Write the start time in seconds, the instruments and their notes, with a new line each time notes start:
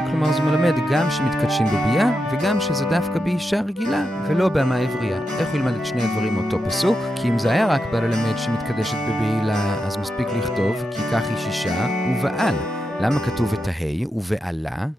Already playing: harpsichord C3 C4 D#4, cello C3, trombone D#4
0.25 harpsichord C4 D#4, trombone D#4, cor anglais D#4, recorder D#5
0.95 cello D3, harpsichord D3 A3 D4, trombone D4, cor anglais D4, recorder D5
1.45 cor anglais G4, recorder G5
1.66 cello D3, harpsichord A3 D4, trombone D4, recorder F#5
1.70 harpsichord D3, cor anglais F#4
2.06 cor anglais E4, recorder E5
2.17 cor anglais D4, recorder D5
2.39 cello G2, harpsichord G2 B3 D4, cor anglais B3, trombone D4, recorder B4
3.75 recorder B4
3.85 cello G2, harpsichord G2 D4, trombone G3, cor anglais D4
4.10 cor anglais E4
4.34 cor anglais D4, recorder D5
4.58 cello B2, harpsichord B2, trombone F#3, recorder B4
4.82 recorder E5
5.05 recorder D5
5.27 cello D3, harpsichord D3 A3 D4 F#4, cor anglais F#4, recorder D5
5.77 recorder E5
5.99 cello A2, harpsichord A2 A3 D4 F#4, trombone F#3, cor anglais F#4, recorder F#5
6.60 recorder D5
6.69 cello C3, harpsichord C3 C4 E4 G4, trombone G3, cor anglais E4
7.20 recorder E5
7.43 cello E3, harpsichord E3, recorder C5
7.67 recorder E5
7.91 recorder D5
8.11 cello D3, harpsichord A3 D4 G4, recorder D5
8.15 harpsichord D3, trombone B3, cor anglais D4
8.63 recorder E5
8.82 cello D3, harpsichord D3 A3 D4 A4
8.86 trombone A3, cor anglais D4, recorder F#5
9.45 recorder B4
9.53 cello G2, harpsichord B3 D4 G4
9.57 harpsichord G2, trombone G3, cor anglais E4
9.80 cor anglais D4
10.03 cor anglais B3, recorder D5
10.26 cello B2, harpsichord B2, cor anglais E4, recorder B4
10.51 recorder E5
10.73 recorder D5 D#5
10.95 cello D3, harpsichord D3 A3 D4 F#4, trombone F#3, cor anglais D4, recorder D5
11.44 recorder E5
11.65 harpsichord F#3 A3 D4 F#4, trombone A3, cor anglais D4, recorder F#5
11.70 cello F#3
12.29 recorder B4
12.39 cello E3, harpsichord E3 G4, trombone G3
12.66 trombone B3
12.88 trombone F#3, recorder D5
13.11 cello E2, harpsichord E2 G4, trombone G3, recorder B4
13.60 recorder B4